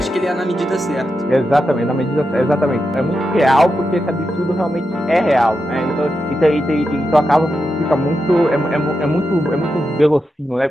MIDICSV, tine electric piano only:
0, 0, Header, 1, 2, 480
1, 0, Start_track
1, 0, Key_signature, -2, "minor"
1, 0, Tempo, 645161
1, 71, Time_signature, 4, 2, 24, 8
1, 7443, End_track
2, 0, Start_track
2, 0, Title_t, "Tine electric piano"
2, 0, Program_c, 0, 4
2, 0, Control_c, 0, 64, 127
2, 0, Note_on_c, 0, 55, 77
2, 0, Note_on_c, 0, 60, 71
2, 0, Note_on_c, 0, 63, 66
2, 0, Note_on_c, 0, 65, 67
2, 0, Note_on_c, 0, 69, 86
2, 58, Note_off_c, 0, 55, 0
2, 58, Note_on_c, 0, 55, 58
2, 65, Note_on_c, 0, 58, 52
2, 71, Note_on_c, 0, 62, 55
2, 78, Note_off_c, 0, 65, 0
2, 78, Note_on_c, 0, 65, 55
2, 82, Control_c, 0, 64, 0
2, 84, Note_off_c, 0, 60, 0
2, 84, Note_off_c, 0, 69, 0
2, 84, Note_on_c, 0, 69, 63
2, 88, Note_off_c, 0, 63, 0
2, 217, Control_c, 0, 64, 127
2, 394, Note_off_c, 0, 55, 0
2, 403, Note_off_c, 0, 58, 0
2, 403, Note_on_c, 0, 55, 79
2, 406, Note_off_c, 0, 62, 0
2, 409, Note_off_c, 0, 65, 0
2, 412, Note_off_c, 0, 69, 0
2, 419, Note_on_c, 0, 58, 69
2, 432, Note_on_c, 0, 62, 69
2, 443, Note_on_c, 0, 65, 68
2, 457, Note_on_c, 0, 69, 85
2, 1707, Note_off_c, 0, 55, 0
2, 1715, Note_off_c, 0, 58, 0
2, 1721, Note_off_c, 0, 62, 0
2, 1727, Note_off_c, 0, 65, 0
2, 1734, Note_off_c, 0, 69, 0
2, 1734, Note_on_c, 0, 55, 62
2, 1739, Note_on_c, 0, 58, 57
2, 1747, Note_on_c, 0, 62, 54
2, 1754, Note_on_c, 0, 65, 55
2, 1761, Note_on_c, 0, 69, 72
2, 1955, Note_off_c, 0, 55, 0
2, 1957, Note_off_c, 0, 58, 0
2, 1961, Note_off_c, 0, 62, 0
2, 1965, Note_off_c, 0, 65, 0
2, 1968, Note_off_c, 0, 69, 0
2, 1980, Note_on_c, 0, 55, 58
2, 1984, Note_on_c, 0, 58, 53
2, 1991, Note_on_c, 0, 62, 57
2, 1999, Note_on_c, 0, 65, 58
2, 2006, Note_on_c, 0, 69, 65
2, 2320, Note_off_c, 0, 55, 0
2, 2322, Note_off_c, 0, 58, 0
2, 2326, Note_off_c, 0, 62, 0
2, 2330, Note_off_c, 0, 65, 0
2, 2332, Note_on_c, 0, 55, 81
2, 2333, Note_off_c, 0, 69, 0
2, 2347, Note_on_c, 0, 58, 73
2, 2359, Note_on_c, 0, 62, 71
2, 2375, Note_on_c, 0, 65, 69
2, 2385, Note_on_c, 0, 69, 84
2, 3631, Note_off_c, 0, 55, 0
2, 3639, Note_off_c, 0, 58, 0
2, 3645, Note_off_c, 0, 62, 0
2, 3653, Note_off_c, 0, 65, 0
2, 3655, Note_on_c, 0, 55, 64
2, 3658, Note_off_c, 0, 69, 0
2, 3664, Note_on_c, 0, 58, 59
2, 3669, Note_on_c, 0, 62, 62
2, 3677, Note_on_c, 0, 65, 57
2, 3683, Note_on_c, 0, 69, 68
2, 3875, Note_off_c, 0, 55, 0
2, 3879, Note_off_c, 0, 58, 0
2, 3882, Note_off_c, 0, 62, 0
2, 3886, Note_off_c, 0, 65, 0
2, 3889, Note_off_c, 0, 69, 0
2, 3897, Note_on_c, 0, 55, 61
2, 3904, Note_on_c, 0, 60, 55
2, 3910, Note_on_c, 0, 63, 57
2, 3916, Note_on_c, 0, 65, 55
2, 3920, Control_c, 0, 64, 0
2, 3923, Note_on_c, 0, 69, 69
2, 4042, Control_c, 0, 64, 127
2, 4239, Note_off_c, 0, 55, 0
2, 4242, Note_off_c, 0, 60, 0
2, 4245, Note_off_c, 0, 63, 0
2, 4247, Note_on_c, 0, 55, 76
2, 4248, Note_off_c, 0, 65, 0
2, 4251, Note_off_c, 0, 69, 0
2, 4258, Note_on_c, 0, 60, 70
2, 4272, Note_on_c, 0, 63, 73
2, 4287, Note_on_c, 0, 65, 68
2, 4299, Note_on_c, 0, 69, 84
2, 5549, Note_off_c, 0, 55, 0
2, 5554, Note_off_c, 0, 60, 0
2, 5561, Note_off_c, 0, 63, 0
2, 5569, Note_off_c, 0, 65, 0
2, 5575, Note_off_c, 0, 69, 0
2, 5580, Note_on_c, 0, 55, 65
2, 5586, Note_on_c, 0, 60, 57
2, 5592, Note_on_c, 0, 63, 61
2, 5602, Note_on_c, 0, 65, 58
2, 5605, Note_on_c, 0, 69, 69
2, 5797, Note_off_c, 0, 55, 0
2, 5801, Note_off_c, 0, 60, 0
2, 5804, Note_off_c, 0, 63, 0
2, 5809, Note_off_c, 0, 65, 0
2, 5810, Note_off_c, 0, 69, 0
2, 5815, Note_on_c, 0, 55, 58
2, 5824, Note_on_c, 0, 60, 57
2, 5829, Note_on_c, 0, 63, 56
2, 5836, Note_on_c, 0, 65, 57
2, 5844, Note_on_c, 0, 69, 64
2, 6158, Note_off_c, 0, 55, 0
2, 6162, Note_off_c, 0, 60, 0
2, 6164, Note_off_c, 0, 63, 0
2, 6168, Note_off_c, 0, 65, 0
2, 6168, Note_on_c, 0, 55, 82
2, 6172, Note_off_c, 0, 69, 0
2, 6180, Note_on_c, 0, 60, 69
2, 6194, Note_on_c, 0, 63, 73
2, 6210, Note_on_c, 0, 65, 75
2, 6221, Note_on_c, 0, 69, 83
2, 7117, Note_off_c, 0, 55, 0
2, 7123, Note_off_c, 0, 60, 0
2, 7130, Note_off_c, 0, 63, 0
2, 7138, Note_off_c, 0, 65, 0
2, 7144, Note_off_c, 0, 69, 0
2, 7147, Note_on_c, 0, 55, 73
2, 7153, Note_on_c, 0, 60, 66
2, 7162, Note_on_c, 0, 63, 70
2, 7167, Note_on_c, 0, 65, 68
2, 7174, Note_on_c, 0, 69, 81
2, 7443, Note_off_c, 0, 55, 0
2, 7443, Note_off_c, 0, 60, 0
2, 7443, Note_off_c, 0, 63, 0
2, 7443, Note_off_c, 0, 65, 0
2, 7443, Note_off_c, 0, 69, 0
2, 7443, End_track
0, 0, End_of_file